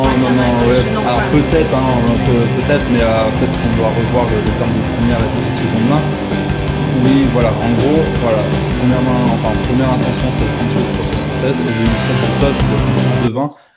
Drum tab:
CC |----------------|----------------|----------------|----------------|
SD |----------------|----------------|----------------|------------o-o-|
FT |o-o-o-o-o-o-o-o-|o-o-o-o-o-o-o-o-|o-o-o-o-o-o-o-o-|o-o-o-o-o-o-----|
BD |o-----ooo-----o-|o-----ooo-----o-|o-----ooo-----o-|o-----ooo-------|

CC |----------------|----------------|----------------|----------------|
SD |----o-------o---|----o-------o---|----o-------o---|----o-----------|
FT |o-o-o-o-o-o-o-o-|o-o-o-o-o-o-o-o-|o-o-o-o-o-o-o-o-|o-o-o-o-o-o-----|
BD |------ooo-----o-|o-----ooo-----o-|------ooo-----o-|o-----ooo-------|

CC |x-x-x-x-x-x-x-x-|
SD |----o-------o---|
FT |----------------|
BD |o-----o-o-o-----|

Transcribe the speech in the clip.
droite, non, la main non. gauche. ouais. non, Alors enfin, peut-être, hein, peut- peut-être, mais euh, peut-être qu'on doit revoir le, le terme de première et de seconde main. Oui, voilà. En gros, voilà. Première main, enfin première intention, c'est d'être en dessous des 376 et le top du top, c'est d'être en dessous de 220.